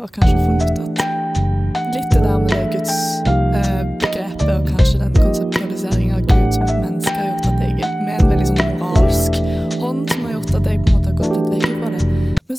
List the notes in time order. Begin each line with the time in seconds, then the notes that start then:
0.22 E1 E3 A3 F#5, kick, closed hi-hat
0.27 D4 G4
0.60 E5, shaker
0.96 G5, finger snap, cross-stick, closed hi-hat
1.35 F#1, closed hi-hat, shaker
1.75 F#5, closed hi-hat
2.11 G1 E3 A3 D4, kick, shaker
2.15 G#4
2.22 A4
2.49 E5, finger snap, cross-stick, closed hi-hat
2.88 G5, shaker
3.25 C2 F3 A#3 D#4 F5, closed hi-hat
3.30 G4
3.63 shaker
4.00 D#5, finger snap, cross-stick, closed hi-hat
4.39 D2 D5, closed hi-hat, shaker
4.79 C2 C5, kick, closed hi-hat
5.14 F3 A#3 D#4 D#5, kick, shaker
5.18 F4
5.25 G4
5.52 finger snap, cross-stick, closed hi-hat
5.91 A#1, shaker
6.28 A1 E3 A3 D4 F#5, kick, closed hi-hat
6.32 G4
6.61 F#5
6.67 E5, shaker
7.04 G5, finger snap, cross-stick, closed hi-hat
7.43 B1, closed hi-hat, shaker
7.82 F#5, closed hi-hat
8.18 C2 E3 A3 D4, kick, shaker
8.23 G4
8.56 E5, finger snap, cross-stick, closed hi-hat
8.92 E3 A3 D4 F#4 E5, kick, shaker
8.96 E1
9.03 G4
9.33 closed hi-hat
9.71 closed hi-hat, shaker
10.08 finger snap, cross-stick, closed hi-hat
10.47 F#1, shaker
10.87 E1, kick, closed hi-hat
11.19 E3 A3 D4, shaker
11.24 F#4
11.31 G4
11.60 finger snap, cross-stick, closed hi-hat
11.99 F1, shaker